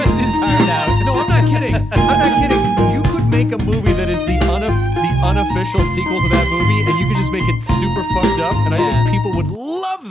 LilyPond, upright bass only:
\new Staff \with { instrumentName = "Upright bass" } { \clef bass \time 7/8 \key f \minor \tempo 4 = 110 f,,8 r16 bes,,8 r16 aes,,8 r16 bes,,8 r16 g,,16 r16 | f,,8 r16 bes,,8 r16 aes,,8 r16 bes,,8 r16 g,,16 r16 | f,,8 r16 c,8 r16 aes,,8 r16 c,8 r16 bes,,16 r16 | f,,8 r16 c,8 r16 aes,,8 r16 c,8 r16 bes,,16 r16 |
f,,8 r16 bes,,8 r16 aes,,8 r16 bes,,8 r16 g,,16 r16 | }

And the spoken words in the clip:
cuts his heart dude, out. No, I'm not kidding. I'm not kidding. You could make a movie that is the unof- the unofficial sequel to that movie, and you could just make it super fucked up, and I think people would love